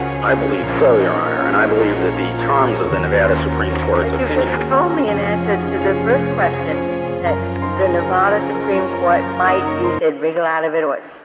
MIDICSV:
0, 0, Header, 1, 12, 480
1, 0, Start_track
1, 0, Key_signature, -5, "major"
1, 0, Tempo, 748130
1, 402, Time_signature, 3, 2, 24, 8
1, 1848, Tempo, 728155
1, 5208, Tempo, 740741
1, 6513, End_track
2, 0, Start_track
2, 0, Title_t, "Flute"
2, 0, Program_c, 0, 73
2, 0, Note_on_c, 0, 80, 60
2, 406, Note_on_c, 0, 82, 57
2, 416, Note_off_c, 0, 80, 0
2, 3115, Note_off_c, 0, 82, 0
2, 3290, Note_on_c, 0, 80, 58
2, 4699, Note_off_c, 0, 80, 0
2, 4723, Note_on_c, 0, 82, 57
2, 6513, Note_off_c, 0, 82, 0
2, 6513, End_track
3, 0, Start_track
3, 0, Title_t, "Oboe"
3, 0, Program_c, 1, 68
3, 0, Note_on_c, 1, 73, 58
3, 1824, Note_off_c, 1, 73, 0
3, 1846, Note_on_c, 1, 70, 54
3, 3088, Note_off_c, 1, 70, 0
3, 3290, Note_on_c, 1, 73, 56
3, 4698, Note_off_c, 1, 73, 0
3, 4729, Note_on_c, 1, 70, 57
3, 6513, Note_off_c, 1, 70, 0
3, 6513, End_track
4, 0, Start_track
4, 0, Title_t, "French horn section"
4, 0, Program_c, 2, 60
4, 0, Note_on_c, 2, 70, 66
4, 158, Note_on_c, 2, 68, 56
4, 169, Note_off_c, 2, 70, 0
4, 398, Note_off_c, 2, 68, 0
4, 413, Note_on_c, 2, 70, 69
4, 880, Note_off_c, 2, 70, 0
4, 884, Note_on_c, 2, 68, 64
4, 1368, Note_off_c, 2, 68, 0
4, 1373, Note_on_c, 2, 70, 60
4, 1611, Note_off_c, 2, 70, 0
4, 1612, Note_on_c, 2, 68, 57
4, 1847, Note_on_c, 2, 70, 68
4, 1848, Note_off_c, 2, 68, 0
4, 2325, Note_off_c, 2, 70, 0
4, 2332, Note_on_c, 2, 72, 65
4, 2564, Note_on_c, 2, 70, 58
4, 2568, Note_off_c, 2, 72, 0
4, 2804, Note_on_c, 2, 66, 60
4, 2806, Note_off_c, 2, 70, 0
4, 3282, Note_off_c, 2, 66, 0
4, 3286, Note_on_c, 2, 68, 70
4, 4237, Note_on_c, 2, 72, 72
4, 4244, Note_off_c, 2, 68, 0
4, 4712, Note_off_c, 2, 72, 0
4, 4727, Note_on_c, 2, 70, 59
4, 5207, Note_off_c, 2, 70, 0
4, 5208, Note_on_c, 2, 66, 61
4, 5448, Note_off_c, 2, 66, 0
4, 5450, Note_on_c, 2, 68, 60
4, 5684, Note_off_c, 2, 68, 0
4, 5694, Note_on_c, 2, 70, 75
4, 6513, Note_off_c, 2, 70, 0
4, 6513, End_track
5, 0, Start_track
5, 0, Title_t, "Violin section"
5, 0, Program_c, 3, 48
5, 0, Note_on_c, 3, 68, 62
5, 373, Note_off_c, 3, 68, 0
5, 398, Note_on_c, 3, 70, 57
5, 3264, Note_off_c, 3, 70, 0
5, 3290, Note_on_c, 3, 68, 53
5, 4699, Note_off_c, 3, 68, 0
5, 4729, Note_on_c, 3, 70, 61
5, 6513, Note_off_c, 3, 70, 0
5, 6513, End_track
6, 0, Start_track
6, 0, Title_t, "Grand piano"
6, 0, Program_c, 4, 0
6, 0, Control_c, 4, 64, 127
6, 0, Note_on_c, 4, 37, 61
6, 0, Note_on_c, 4, 61, 52
6, 0, Note_on_c, 4, 63, 48
6, 0, Note_on_c, 4, 65, 51
6, 0, Note_on_c, 4, 66, 54
6, 0, Note_on_c, 4, 68, 54
6, 0, Note_on_c, 4, 70, 53
6, 0, Note_on_c, 4, 73, 53
6, 0, Note_on_c, 4, 77, 65
6, 0, Note_on_c, 4, 78, 69
6, 0, Note_on_c, 4, 80, 72
6, 0, Note_on_c, 4, 82, 66
6, 50, Note_off_c, 4, 65, 0
6, 50, Note_on_c, 4, 65, 51
6, 119, Note_off_c, 4, 61, 0
6, 173, Note_on_c, 4, 61, 52
6, 238, Note_off_c, 4, 65, 0
6, 286, Note_off_c, 4, 73, 0
6, 286, Note_on_c, 4, 73, 50
6, 359, Note_off_c, 4, 61, 0
6, 376, Note_off_c, 4, 37, 0
6, 380, Note_off_c, 4, 78, 0
6, 384, Note_off_c, 4, 66, 0
6, 403, Note_off_c, 4, 73, 0
6, 405, Note_off_c, 4, 77, 0
6, 405, Note_on_c, 4, 34, 61
6, 405, Note_on_c, 4, 77, 72
6, 411, Note_on_c, 4, 65, 57
6, 414, Note_off_c, 4, 80, 0
6, 414, Control_c, 4, 64, 0
6, 415, Note_off_c, 4, 82, 0
6, 418, Note_off_c, 4, 63, 0
6, 418, Note_off_c, 4, 68, 0
6, 418, Note_off_c, 4, 70, 0
6, 509, Note_off_c, 4, 65, 0
6, 519, Note_on_c, 4, 65, 49
6, 521, Control_c, 4, 64, 127
6, 626, Note_off_c, 4, 77, 0
6, 641, Note_on_c, 4, 75, 65
6, 642, Note_on_c, 4, 63, 45
6, 712, Note_off_c, 4, 65, 0
6, 762, Note_off_c, 4, 63, 0
6, 764, Note_on_c, 4, 65, 53
6, 867, Note_off_c, 4, 75, 0
6, 882, Note_on_c, 4, 73, 72
6, 892, Note_on_c, 4, 61, 55
6, 958, Note_off_c, 4, 65, 0
6, 996, Note_off_c, 4, 73, 0
6, 1001, Note_off_c, 4, 61, 0
6, 1010, Note_on_c, 4, 65, 48
6, 1016, Note_on_c, 4, 75, 63
6, 1023, Note_on_c, 4, 63, 48
6, 1124, Note_off_c, 4, 75, 0
6, 1128, Note_off_c, 4, 63, 0
6, 1128, Note_off_c, 4, 65, 0
6, 1129, Note_on_c, 4, 73, 49
6, 1130, Note_on_c, 4, 77, 67
6, 1138, Note_on_c, 4, 65, 49
6, 1240, Note_off_c, 4, 65, 0
6, 1241, Note_off_c, 4, 77, 0
6, 1249, Note_on_c, 4, 65, 47
6, 1256, Note_on_c, 4, 78, 62
6, 1263, Note_on_c, 4, 66, 49
6, 1321, Note_off_c, 4, 73, 0
6, 1364, Note_off_c, 4, 78, 0
6, 1366, Note_off_c, 4, 65, 0
6, 1368, Note_off_c, 4, 66, 0
6, 1374, Note_on_c, 4, 77, 69
6, 1375, Note_on_c, 4, 61, 54
6, 1376, Note_on_c, 4, 65, 50
6, 1490, Note_off_c, 4, 65, 0
6, 1499, Note_on_c, 4, 65, 51
6, 1563, Note_off_c, 4, 61, 0
6, 1623, Note_on_c, 4, 61, 46
6, 1686, Note_off_c, 4, 65, 0
6, 1743, Note_on_c, 4, 73, 47
6, 1806, Note_off_c, 4, 61, 0
6, 1822, Note_off_c, 4, 34, 0
6, 1824, Note_off_c, 4, 77, 0
6, 1841, Note_on_c, 4, 85, 77
6, 1845, Note_off_c, 4, 73, 0
6, 1855, Note_on_c, 4, 73, 59
6, 1858, Control_c, 4, 64, 0
6, 1862, Note_on_c, 4, 39, 58
6, 1970, Control_c, 4, 64, 127
6, 1976, Note_on_c, 4, 66, 48
6, 2067, Note_off_c, 4, 85, 0
6, 2075, Note_off_c, 4, 73, 0
6, 2086, Note_on_c, 4, 84, 67
6, 2093, Note_on_c, 4, 72, 53
6, 2105, Note_on_c, 4, 65, 45
6, 2163, Note_off_c, 4, 66, 0
6, 2215, Note_off_c, 4, 65, 0
6, 2219, Note_on_c, 4, 66, 50
6, 2340, Note_on_c, 4, 73, 53
6, 2403, Note_off_c, 4, 66, 0
6, 2461, Note_on_c, 4, 66, 47
6, 2523, Note_off_c, 4, 73, 0
6, 2574, Note_on_c, 4, 73, 50
6, 2644, Note_off_c, 4, 66, 0
6, 2696, Note_on_c, 4, 70, 46
6, 2762, Note_off_c, 4, 73, 0
6, 2779, Note_off_c, 4, 84, 0
6, 2782, Note_off_c, 4, 72, 0
6, 2813, Note_off_c, 4, 70, 0
6, 2813, Note_on_c, 4, 82, 70
6, 2817, Note_on_c, 4, 61, 49
6, 2823, Note_on_c, 4, 70, 54
6, 2923, Note_off_c, 4, 82, 0
6, 2928, Note_off_c, 4, 70, 0
6, 2931, Note_on_c, 4, 80, 63
6, 2933, Note_on_c, 4, 66, 50
6, 2942, Note_on_c, 4, 68, 50
6, 3006, Note_off_c, 4, 61, 0
6, 3043, Note_off_c, 4, 80, 0
6, 3048, Note_off_c, 4, 68, 0
6, 3055, Note_off_c, 4, 66, 0
6, 3055, Note_on_c, 4, 61, 48
6, 3056, Note_on_c, 4, 78, 69
6, 3064, Note_on_c, 4, 66, 51
6, 3166, Note_off_c, 4, 78, 0
6, 3171, Note_off_c, 4, 66, 0
6, 3174, Note_on_c, 4, 70, 49
6, 3179, Note_on_c, 4, 82, 60
6, 3247, Note_off_c, 4, 61, 0
6, 3274, Note_off_c, 4, 39, 0
6, 3288, Note_off_c, 4, 82, 0
6, 3294, Note_off_c, 4, 70, 0
6, 3298, Note_on_c, 4, 80, 76
6, 3299, Note_on_c, 4, 41, 61
6, 3303, Control_c, 4, 64, 0
6, 3305, Note_on_c, 4, 68, 54
6, 3398, Control_c, 4, 64, 127
6, 3424, Note_on_c, 4, 65, 46
6, 3518, Note_off_c, 4, 80, 0
6, 3522, Note_off_c, 4, 68, 0
6, 3539, Note_on_c, 4, 78, 65
6, 3540, Note_on_c, 4, 63, 44
6, 3543, Note_on_c, 4, 66, 48
6, 3609, Note_off_c, 4, 65, 0
6, 3655, Note_off_c, 4, 63, 0
6, 3661, Note_on_c, 4, 65, 50
6, 3756, Note_off_c, 4, 78, 0
6, 3758, Note_off_c, 4, 66, 0
6, 3775, Note_on_c, 4, 73, 52
6, 3780, Note_off_c, 4, 65, 0
6, 3783, Note_on_c, 4, 77, 72
6, 3790, Note_on_c, 4, 65, 53
6, 3881, Note_off_c, 4, 65, 0
6, 3891, Note_on_c, 4, 65, 52
6, 3962, Note_off_c, 4, 73, 0
6, 4010, Note_on_c, 4, 73, 48
6, 4081, Note_off_c, 4, 65, 0
6, 4128, Note_on_c, 4, 68, 51
6, 4200, Note_off_c, 4, 73, 0
6, 4228, Note_off_c, 4, 77, 0
6, 4245, Note_on_c, 4, 61, 55
6, 4258, Note_on_c, 4, 80, 74
6, 4259, Note_off_c, 4, 68, 0
6, 4269, Note_on_c, 4, 68, 55
6, 4370, Note_on_c, 4, 65, 52
6, 4437, Note_off_c, 4, 61, 0
6, 4485, Note_on_c, 4, 61, 47
6, 4560, Note_off_c, 4, 65, 0
6, 4596, Note_off_c, 4, 68, 0
6, 4606, Note_on_c, 4, 68, 50
6, 4677, Note_off_c, 4, 61, 0
6, 4703, Note_off_c, 4, 41, 0
6, 4705, Note_off_c, 4, 80, 0
6, 4726, Note_off_c, 4, 68, 0
6, 4729, Note_on_c, 4, 42, 58
6, 4738, Note_on_c, 4, 82, 79
6, 4739, Control_c, 4, 64, 0
6, 4746, Note_on_c, 4, 70, 58
6, 4832, Control_c, 4, 64, 127
6, 4850, Note_on_c, 4, 65, 51
6, 4955, Note_off_c, 4, 82, 0
6, 4959, Note_off_c, 4, 70, 0
6, 4971, Note_on_c, 4, 84, 73
6, 4972, Note_on_c, 4, 63, 47
6, 4979, Note_on_c, 4, 72, 57
6, 5039, Note_off_c, 4, 65, 0
6, 5080, Note_off_c, 4, 84, 0
6, 5084, Note_off_c, 4, 72, 0
6, 5088, Note_off_c, 4, 63, 0
6, 5092, Note_on_c, 4, 65, 53
6, 5096, Note_on_c, 4, 80, 70
6, 5101, Note_on_c, 4, 68, 52
6, 5204, Note_off_c, 4, 80, 0
6, 5207, Note_off_c, 4, 68, 0
6, 5210, Note_on_c, 4, 73, 53
6, 5216, Note_on_c, 4, 82, 74
6, 5227, Note_on_c, 4, 70, 60
6, 5282, Note_off_c, 4, 65, 0
6, 5326, Note_on_c, 4, 65, 52
6, 5400, Note_off_c, 4, 73, 0
6, 5447, Note_on_c, 4, 73, 54
6, 5519, Note_off_c, 4, 65, 0
6, 5558, Note_off_c, 4, 70, 0
6, 5568, Note_on_c, 4, 70, 48
6, 5640, Note_off_c, 4, 73, 0
6, 5666, Note_off_c, 4, 82, 0
6, 5683, Note_on_c, 4, 61, 55
6, 5699, Note_on_c, 4, 85, 80
6, 5707, Note_on_c, 4, 73, 60
6, 5760, Note_off_c, 4, 70, 0
6, 5808, Note_on_c, 4, 65, 53
6, 5878, Note_off_c, 4, 61, 0
6, 5930, Note_on_c, 4, 61, 48
6, 6001, Note_off_c, 4, 65, 0
6, 6056, Note_on_c, 4, 70, 52
6, 6123, Note_off_c, 4, 61, 0
6, 6145, Note_off_c, 4, 42, 0
6, 6150, Note_off_c, 4, 85, 0
6, 6154, Note_off_c, 4, 73, 0
6, 6170, Note_on_c, 4, 42, 61
6, 6173, Note_off_c, 4, 70, 0
6, 6178, Note_on_c, 4, 87, 93
6, 6181, Control_c, 4, 64, 0
6, 6182, Note_on_c, 4, 75, 67
6, 6286, Note_off_c, 4, 87, 0
6, 6288, Note_off_c, 4, 75, 0
6, 6290, Note_on_c, 4, 63, 51
6, 6292, Control_c, 4, 64, 127
6, 6307, Note_on_c, 4, 85, 74
6, 6313, Note_on_c, 4, 73, 57
6, 6410, Note_off_c, 4, 85, 0
6, 6410, Note_on_c, 4, 61, 49
6, 6413, Note_off_c, 4, 73, 0
6, 6413, Note_on_c, 4, 84, 77
6, 6422, Note_on_c, 4, 72, 60
6, 6480, Note_off_c, 4, 63, 0
6, 6513, Note_off_c, 4, 42, 0
6, 6513, Note_off_c, 4, 61, 0
6, 6513, Note_off_c, 4, 72, 0
6, 6513, Note_off_c, 4, 84, 0
6, 6513, End_track
7, 0, Start_track
7, 0, Title_t, "Violin section"
7, 0, Program_c, 5, 48
7, 0, Note_on_c, 5, 65, 58
7, 1823, Note_off_c, 5, 65, 0
7, 1854, Note_on_c, 5, 66, 56
7, 3270, Note_off_c, 5, 66, 0
7, 3292, Note_on_c, 5, 65, 53
7, 6144, Note_off_c, 5, 65, 0
7, 6172, Note_on_c, 5, 63, 61
7, 6513, Note_off_c, 5, 63, 0
7, 6513, End_track
8, 0, Start_track
8, 0, Title_t, "Clarinet"
8, 0, Program_c, 6, 71
8, 0, Note_on_c, 6, 61, 59
8, 1821, Note_off_c, 6, 61, 0
8, 1840, Note_on_c, 6, 61, 54
8, 4612, Note_off_c, 6, 61, 0
8, 4724, Note_on_c, 6, 61, 60
8, 6143, Note_off_c, 6, 61, 0
8, 6172, Note_on_c, 6, 63, 59
8, 6513, Note_off_c, 6, 63, 0
8, 6513, End_track
9, 0, Start_track
9, 0, Title_t, "Viola section"
9, 0, Program_c, 7, 48
9, 0, Note_on_c, 7, 61, 61
9, 1823, Note_off_c, 7, 61, 0
9, 1857, Note_on_c, 7, 61, 60
9, 4705, Note_off_c, 7, 61, 0
9, 4726, Note_on_c, 7, 61, 60
9, 6144, Note_off_c, 7, 61, 0
9, 6177, Note_on_c, 7, 58, 61
9, 6513, Note_off_c, 7, 58, 0
9, 6513, End_track
10, 0, Start_track
10, 0, Title_t, "Bassoon"
10, 0, Program_c, 8, 70
10, 0, Note_on_c, 8, 53, 60
10, 1855, Note_on_c, 8, 54, 55
10, 1865, Note_off_c, 8, 53, 0
10, 3118, Note_off_c, 8, 54, 0
10, 3295, Note_on_c, 8, 53, 53
10, 4701, Note_off_c, 8, 53, 0
10, 4729, Note_on_c, 8, 53, 54
10, 6181, Note_on_c, 8, 51, 59
10, 6190, Note_off_c, 8, 53, 0
10, 6513, Note_off_c, 8, 51, 0
10, 6513, End_track
11, 0, Start_track
11, 0, Title_t, "Cello section"
11, 0, Program_c, 10, 48
11, 0, Note_on_c, 10, 49, 62
11, 376, Note_off_c, 10, 49, 0
11, 401, Note_on_c, 10, 46, 60
11, 1820, Note_off_c, 10, 46, 0
11, 1845, Note_on_c, 10, 39, 55
11, 3265, Note_off_c, 10, 39, 0
11, 3290, Note_on_c, 10, 41, 58
11, 4699, Note_off_c, 10, 41, 0
11, 4722, Note_on_c, 10, 42, 61
11, 6513, Note_off_c, 10, 42, 0
11, 6513, End_track
12, 0, Start_track
12, 0, Title_t, "Double bass section"
12, 0, Program_c, 11, 48
12, 0, Note_on_c, 11, 37, 58
12, 376, Note_off_c, 11, 37, 0
12, 402, Note_on_c, 11, 34, 56
12, 1821, Note_off_c, 11, 34, 0
12, 1848, Note_on_c, 11, 39, 59
12, 3267, Note_off_c, 11, 39, 0
12, 3293, Note_on_c, 11, 29, 56
12, 4700, Note_off_c, 11, 29, 0
12, 4729, Note_on_c, 11, 30, 58
12, 6513, Note_off_c, 11, 30, 0
12, 6513, End_track
0, 0, End_of_file